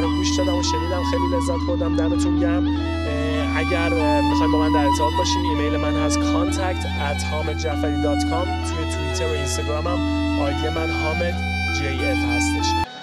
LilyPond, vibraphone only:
\new Staff \with { instrumentName = "Vibraphone" } { \time 7/8 \key e \dorian \tempo 4 = 98 d'4 e'8 cis'4 d'8 d'8 | d'4 e'8 cis'4 d'8 d'8 | d'4 e'8 d'4 d'8 d'8 | e'8 fis4 e'8 d'4 e'8 |
e'8 fis'4 e'8 d'4 e'8 | e'8 fis4 e'8 d'4 e'8 | }